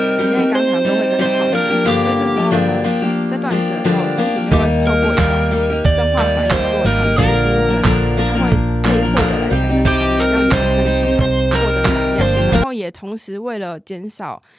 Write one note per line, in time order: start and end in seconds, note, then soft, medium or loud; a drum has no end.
0.00 0.18 C3 medium
0.00 0.17 G3 medium
0.00 0.18 C4 medium
0.00 0.19 D#4 medium
0.00 0.19 G4 medium
0.00 0.55 A#4 medium
0.19 0.37 G3 medium
0.19 0.37 C4 medium
0.19 0.36 D#4 medium
0.19 0.36 G4 medium
0.37 0.84 C4 soft
0.37 0.85 D#4 soft
0.37 0.85 G4 soft
0.55 1.21 C5 medium
0.84 1.18 G3 medium
0.84 1.18 C4 medium
0.84 1.18 D#4 medium
0.84 1.19 G4 medium
1.18 1.52 C3 medium
1.18 1.51 G3 medium
1.18 1.52 C4 medium
1.18 1.52 D#4 medium
1.18 1.52 G4 medium
1.18 1.54 C5 medium
1.51 1.70 F3 medium
1.51 1.70 A#3 medium
1.51 1.69 D4 medium
1.51 1.69 G4 medium
1.51 1.88 A#4 medium
1.70 1.84 F3 soft
1.70 1.84 A#3 soft
1.70 1.85 D4 soft
1.70 1.85 G4 medium
1.85 2.37 G2 medium
1.85 2.37 D3 medium
1.85 2.37 F3 medium
1.85 2.36 A#3 medium
1.85 2.36 D4 medium
1.85 2.35 G4 medium
1.85 2.49 G4 medium
2.36 2.50 F3 soft
2.36 2.51 A#3 soft
2.36 2.51 D4 soft
2.36 2.51 G4 soft
2.51 2.85 G2 medium
2.51 2.85 D3 medium
2.51 2.83 F3 medium
2.51 2.83 A#3 medium
2.51 2.84 D4 medium
2.51 2.84 G4 medium
2.84 3.03 F3 medium
2.84 3.02 A#3 medium
2.84 3.02 D4 medium
2.84 3.01 G4 medium
3.02 3.49 F3 soft
3.02 3.50 A#3 soft
3.02 3.50 D4 soft
3.02 3.51 G4 medium
3.50 3.84 F3 medium
3.50 3.84 A#3 medium
3.50 3.84 D4 medium
3.50 3.84 G4 medium
3.84 4.18 G2 medium
3.84 4.18 D3 medium
3.84 4.16 F3 medium
3.84 4.17 A#3 medium
3.84 4.18 D4 medium
3.84 4.18 G4 medium
4.17 4.36 F3 medium
4.17 4.36 A#3 medium
4.17 4.36 D4 medium
4.17 4.35 G4 medium
4.36 4.51 F3 soft
4.36 4.51 A#3 soft
4.36 4.52 D4 soft
4.36 4.51 G4 medium
4.51 5.14 D#2 medium
4.51 5.03 D#3 medium
4.51 5.03 G3 medium
4.51 5.03 A#3 medium
4.51 5.02 D#4 medium
4.51 5.01 G4 medium
4.51 4.62 G4 medium
4.51 kick loud
4.87 5.89 A#4 medium
5.02 5.17 A#3 soft
5.02 5.17 D#4 soft
5.02 5.18 G4 soft
5.17 5.81 D#2 medium
5.17 5.51 D#3 medium
5.17 5.50 G3 medium
5.17 5.51 A#3 medium
5.17 5.51 D#4 medium
5.17 5.52 G4 medium
5.17 kick medium
5.17 clap medium
5.51 5.70 G3 medium
5.51 5.70 A#3 medium
5.51 5.70 D#4 medium
5.51 5.68 G4 medium
5.70 6.17 A#3 soft
5.70 6.18 D#4 soft
5.70 6.18 G4 soft
5.85 6.81 D#2 medium
5.85 6.54 D5 medium
5.85 kick loud
6.17 6.36 G3 medium
6.17 6.37 A#3 medium
6.17 6.36 D#4 medium
6.17 6.35 G4 medium
6.17 clap medium
6.36 6.50 A#3 soft
6.36 6.51 D#4 soft
6.36 6.51 G4 soft
6.51 6.84 D#3 medium
6.51 6.83 G3 medium
6.51 6.84 A#3 medium
6.51 6.84 D#4 medium
6.51 6.85 G4 medium
6.51 6.86 C5 medium
6.51 kick loud
6.51 clap loud
6.84 7.16 G#1 medium
6.84 7.03 G3 medium
6.84 7.03 A#3 medium
6.84 7.02 D#4 medium
6.84 7.01 G4 medium
6.84 7.17 A#4 medium
7.02 7.17 A#3 soft
7.02 7.18 D#4 soft
7.02 7.18 G4 soft
7.17 7.81 A#1 medium
7.17 7.70 A#2 medium
7.17 7.70 D3 medium
7.17 7.70 F3 medium
7.17 7.69 A#3 medium
7.17 7.69 D4 medium
7.17 7.68 A#4 medium
7.17 7.81 A#4 medium
7.17 kick loud
7.69 7.83 F3 soft
7.69 7.84 A#3 soft
7.69 7.84 D4 soft
7.69 7.84 A#4 medium
7.84 8.48 A#1 medium
7.84 8.18 A#2 medium
7.84 8.18 D3 medium
7.84 8.16 F3 medium
7.84 8.16 A#3 medium
7.84 8.17 D4 medium
7.84 8.18 A#4 medium
7.84 kick loud
7.84 clap medium
8.17 8.36 F3 medium
8.17 8.35 A#3 medium
8.17 8.35 D4 medium
8.17 8.34 A#4 medium
8.35 8.83 F3 soft
8.35 8.84 A#3 soft
8.35 8.84 D4 soft
8.35 8.84 A#4 soft
8.52 9.48 A#1 medium
8.52 kick loud
8.84 9.03 F3 medium
8.84 9.03 A#3 medium
8.84 9.02 D4 medium
8.84 9.01 A#4 medium
8.84 clap medium
9.03 9.16 F3 soft
9.03 9.17 A#3 soft
9.03 9.17 D4 soft
9.03 9.17 A#4 soft
9.17 9.51 A#2 medium
9.17 9.51 D3 medium
9.17 9.50 F3 medium
9.17 9.51 A#3 medium
9.17 9.51 D4 medium
9.17 9.52 A#4 medium
9.17 kick loud
9.17 clap loud
9.50 10.48 C2 medium
9.50 9.69 G3 medium
9.50 9.70 C4 medium
9.50 9.69 D#4 medium
9.50 9.68 G4 medium
9.69 9.84 C4 soft
9.69 9.84 D#4 soft
9.69 9.85 G4 soft
9.85 10.37 C3 medium
9.85 10.37 G3 medium
9.85 10.37 C4 medium
9.85 10.36 D#4 medium
9.85 10.35 G4 medium
9.85 10.21 G4 medium
9.85 kick loud
10.20 10.54 A#4 medium
10.36 10.51 C4 soft
10.36 10.51 D#4 soft
10.36 10.52 G4 soft
10.51 11.15 C2 medium
10.51 10.85 C3 medium
10.51 10.83 G3 medium
10.51 10.84 C4 medium
10.51 10.84 D#4 medium
10.51 10.85 G4 medium
10.51 11.20 C5 medium
10.51 kick medium
10.51 clap medium
10.84 11.03 G3 medium
10.84 11.03 C4 medium
10.84 11.03 D#4 medium
10.84 11.02 G4 medium
11.03 11.51 C4 soft
11.03 11.51 D#4 soft
11.03 11.52 G4 soft
11.19 12.15 C2 medium
11.19 11.54 C5 loud
11.19 kick loud
11.51 11.84 G3 medium
11.51 11.85 C4 medium
11.51 11.85 D#4 medium
11.51 11.85 G4 medium
11.51 12.22 A#4 medium
11.51 clap medium
11.85 12.19 C3 medium
11.85 12.18 G3 medium
11.85 12.18 C4 medium
11.85 12.19 D#4 medium
11.85 12.19 G4 medium
11.85 kick loud
11.85 clap loud
12.18 12.50 G1 medium
12.18 12.37 F3 medium
12.18 12.36 A#3 medium
12.18 12.36 D4 medium
12.18 12.35 G4 medium
12.18 12.54 C5 medium
12.36 12.51 F3 soft
12.36 12.51 A#3 soft
12.36 12.52 D4 soft
12.36 12.52 G4 soft
12.52 12.64 G1 medium
12.52 12.64 G2 medium
12.52 12.64 D3 medium
12.52 12.64 F3 medium
12.52 12.64 A#3 medium
12.52 12.64 D4 medium
12.52 12.64 G4 medium
12.52 12.64 A#4 medium
12.52 kick loud